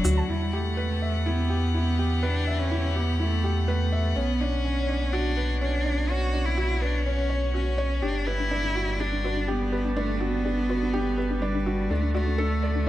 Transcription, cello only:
Already playing: F#3
0.29 G3
0.53 A3
1.26 B3
1.74 B3
2.23 D4
2.58 C#4
2.95 B3
3.19 A3
3.67 A3
4.16 B3
4.40 C#4
5.12 D4
5.62 D4
6.09 F#4
6.46 E4
6.82 D4
7.05 C#4
7.54 C#4
8.02 D4
8.27 E4
9.00 D4
9.48 B3
9.96 A3
10.21 B3
11.41 G3
11.90 A3
12.15 A3

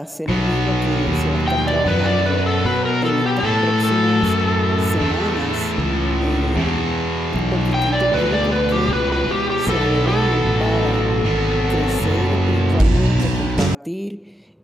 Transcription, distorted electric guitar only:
0.28 B2 F#3 B3
1.85 B2 F#3 B3
3.42 A2 E3 A3
4.99 A2 E3 A3
6.55 E2 B2 E3
8.11 E2 B2 E3
9.67 B2 F#3 B3
11.24 B2 F#3 B3
12.80 E2 B2
13.19 E2 B2
13.58 E2 C#3

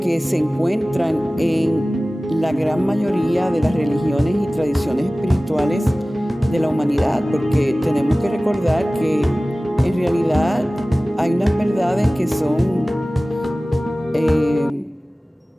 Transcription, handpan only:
Already playing: G#3 G#4
0.24 C4
0.40 G#4
0.53 C4
0.81 G#4
0.96 C4
1.10 G#4
1.25 A#3
1.37 G#3 C4
1.66 G#4
1.94 C4
2.23 G#4
2.51 C4
2.66 G#4
2.79 C4
3.08 G#4
3.22 C4
3.35 G#4
3.50 A#3
3.63 G#3 A#3
3.91 G#4
4.06 A#3
4.34 G#4
4.48 A#3
4.76 G#4
4.91 A#3
5.18 G#4
5.31 C4
5.58 G#4
5.74 A#3
5.86 G#3 C4
6.15 G#4
6.30 A#3
6.57 G#4
6.70 C4
6.98 G#4
7.13 A#3
7.42 G#4
7.54 C4
7.83 G#4
7.98 A#3
8.11 G#3 A#3
8.39 G#4
8.53 A#3
8.81 G#4
8.94 A#3
9.22 G#4
9.37 A#3
9.65 G#4
9.78 C4
10.06 G#4
10.21 A#3
10.34 G#3 C4
10.63 G#4
10.78 A#3
11.06 G#4
11.19 C4
11.47 G#4
11.62 A#3
11.90 G#4
12.03 C4
12.31 G#4
12.46 A#3
12.59 G#3 A#3
12.88 A#4
13.03 A#3
13.31 A#4
13.43 A#3
13.72 A#4
13.86 A#3
14.15 A#4
14.28 A#3
14.56 A#4

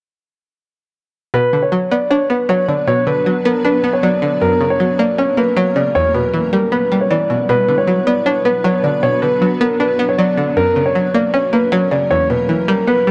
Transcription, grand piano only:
1.34 B4
1.62 C#5
1.92 D5
2.10 C#5
2.30 B4
2.49 C#5
2.68 D5
2.87 C#5
3.07 B4
3.45 A#4
3.64 B4
3.93 C#5
4.03 D5
4.41 A#4
4.70 C#5
4.99 D5
5.19 C#5
5.38 B4
5.57 C#5
5.76 D5
5.95 C#5
6.14 B4
6.53 A#4
6.72 B4
7.01 C#5
7.11 D5
7.49 B4
7.78 C#5
8.07 D5
8.26 C#5
8.45 B4
8.65 C#5
8.84 D5
9.03 C#5
9.22 B4
9.61 A#4
9.80 B4
10.09 C#5
10.18 D5
10.57 A#4
10.86 C#5
11.15 D5
11.34 C#5
11.53 B4
11.72 C#5
11.91 D5
12.11 C#5
12.30 B4
12.68 A#4
12.87 B4

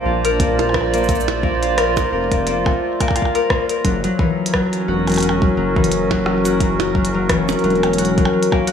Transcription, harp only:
Already playing: A#3
0.05 F4
0.25 A#4
0.40 A#3
0.59 A#4
0.74 A#3
0.94 A#3
1.09 A3
1.43 A#3
1.63 F4
1.78 A#4
1.97 A#3
2.12 A#4
2.32 A#3
2.47 A#3
2.66 A3
3.00 A#3
3.16 F4
3.35 A#4
3.50 A#3
3.69 A#4
3.85 F#3
4.04 F#3
4.19 E3
4.54 F#3
4.73 C#4
4.88 F#4
5.07 F#3
5.23 F#4
5.42 F#3
5.57 F#3
5.76 E3
6.11 F#3
6.26 C#4
6.45 F#4
6.61 F#3
6.80 F#4
6.95 F#3
7.14 F#3
7.30 E3
7.64 F#3
7.83 C#4
7.98 F#4
8.18 F#3
8.33 F#3
8.52 A#3
8.67 F#4

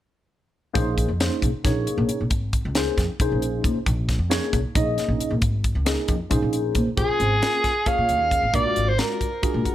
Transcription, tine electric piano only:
0.74 A#3 C#4 D#4 G#4 C5
1.20 A#3 C#4 D#4 G#4 C5
1.64 A#3 C#4 D#4 G#4 C#5
2.76 A#3 C#4 D#4 G#4 C5
3.20 A#3 C#4 D#4 G#4 C5
4.29 A#3 C#4 D#4 G#4 C#5
4.75 A#3 C#4 D#4 G#4 D#5
5.86 A#3 C#4 D#4 G#4 D#5
6.30 A#3 C#4 D#4 G#4 C5
6.97 A#3 C#4 F4 G#4 C5
7.42 A#3 C#4 F4 G#4 A#4
7.86 A#3 C#4 F4 G#4 C#5
8.54 G#3 D4 F4 F#4 A#4
8.98 G#3 D4 F4 F#4 A#4
9.42 G#3 D4 F4 F#4 G#4
9.66 F#5

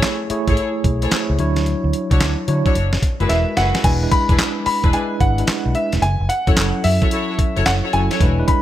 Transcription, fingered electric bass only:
0.30 muted fingered electric bass stroke
0.48 G#1
0.84 B1
1.12 muted fingered electric bass stroke
1.30 C#2
1.39 D2
1.84 D2
2.11 C#2
2.21 D2
2.48 D3
2.75 F#1
3.02 muted fingered electric bass stroke
3.20 F#1
3.30 E1
3.57 F#1
3.84 E1
4.29 E1
4.66 muted fingered electric bass stroke
4.84 E1
5.21 G#1
5.66 B1
5.93 E1
6.02 F#1
6.20 F#1
6.48 E1
6.57 F#1
6.85 F#2
7.39 muted fingered electric bass stroke
7.57 F#1
7.66 F#1
7.94 F#1
8.21 E1

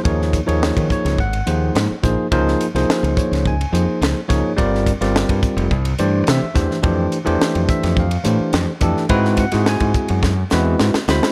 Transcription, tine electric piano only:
0.04 F3 A#3 D#4 G#4 C#5
0.46 F3 A#3 D#4 G#4 C#5
0.92 C#5
1.20 F#5
1.46 F3 A#3 D#4 G#4 C5
2.03 F3 A#3 D#4 G#4 C5
2.32 F3 A#3 D#4 G#4 C5
2.75 F3 A#3 D#4 G#4 C5
3.17 C#5
3.47 G#5
3.73 F3 A#3 D#4 G#4 C5
4.28 F3 A#3 D#4 G#4 C#5
4.56 G3 C4 F4 A#4 D5
5.01 G3 C4 F4 A#4 D5
5.99 E3 A3 D4 G4 C5 D5
6.29 E5
6.55 E3 A3 D4 G4 C5
6.82 E3 A3 D4 G4 C5
7.25 E3 A3 D4 G4 C5
7.70 E5
8.00 F5
8.24 E3 A3 D4 G4 C5
8.81 E3 A3 D4 G4 A4
9.09 G#3 C4 E4 F#4 B4
9.40 F#5
9.52 G#3 C4 E4 F#4 G#4
9.69 G#5
10.52 G#3 C4 E4 F#4 B4
11.08 G#3 C4 E4 F#4 C5 B5

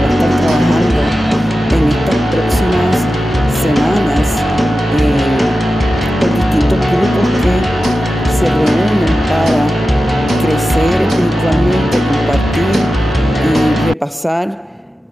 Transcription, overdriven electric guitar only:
Already playing: D3 A3 F#4
0.48 D2 A2 D3 A3 F#4
0.68 A3 F#4
0.72 D3
0.89 D2 A2 D3 A3
0.93 F#4
1.09 D2 A2 D3 A3 F#4
1.51 D3 A3 F#4
1.91 D3 A3 F#4
2.10 A2 D3 A3 F#4
2.32 D3 A3 F#4
2.52 D2 A2 D3 A3
2.56 F#4
2.72 A2 D3 A3 F#4
2.76 D2
3.13 D3 A3 F#4
3.54 D3 A3 F#4
3.74 A2 D3 A3
3.78 F#4
3.95 D3 A3 F#4
4.15 D2 A2 D3 A3
4.19 F#4
4.35 D2 A2 D3 A3 F#4
4.78 D3 A3 F#4
5.16 A3 F#4
5.21 D3
5.36 A2 D3 A3
5.40 F#4
5.58 A3 F#4
5.62 D3
5.79 D2 A2 D3 A3 F#4
5.99 A2 D3 A3 F#4
6.03 D2
6.40 A3 F#4
6.44 D3
6.81 A3 F#4
6.86 D3
7.02 A2 D3 A3 F#4
7.22 D3 A3 F#4
7.42 D2 A2 D3 A3
7.46 F#4
7.63 D2 A2 D3 A3 F#4
8.02 A3 F#4
8.07 D3
8.43 A3 F#4
8.48 D3
8.64 A2 D3 A3
8.68 F#4
8.85 A3 F#4
8.90 D3
9.06 D2 A2 D3 A3 F#4
9.26 A2 D3 A3 F#4
9.31 D2
9.67 A3 F#4
9.71 D3
10.08 D3 A3 F#4
10.28 A2 D3 A3
10.32 F#4
10.49 D3 A3 F#4
10.69 D2 A2 D3 A3
10.74 F#4
10.90 D2 A2 D3 A3 F#4
11.31 A3 F#4
11.36 D3
11.70 A3 F#4
11.75 D3
11.92 A2 D3 A3 F#4
12.13 D3 A3 F#4
12.32 D2 A2 D3 A3
12.37 F#4
12.53 D2 A2 D3 A3 F#4
12.93 A3 F#4
12.97 D3
13.33 A3 F#4
13.38 D3
13.54 A2 D3 A3 F#4
13.74 A3 F#4
13.78 D3

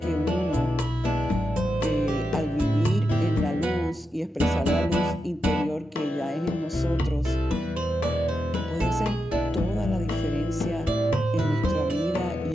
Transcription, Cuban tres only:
Already playing: B3
0.27 D4
0.79 E4
1.05 D4
1.56 C5
2.08 G4
2.59 E4
3.11 G4
3.63 B3
4.41 B3 D4 E4
4.66 B3 D4 E4
4.92 B3 D4 E4
5.44 B3 D4 E4
7.25 A4
7.51 B4
7.76 C5
8.03 D5
8.28 C5
8.55 B4
8.80 A4
9.06 G#4
9.32 D4
10.87 D5
11.13 C5
11.39 B4
11.65 C5
11.90 D5

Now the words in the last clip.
que uno eh, al vivir en la luz y expresar la luz interior que ya es en nosotros, puede hacer toda la diferencia en nuestra vida y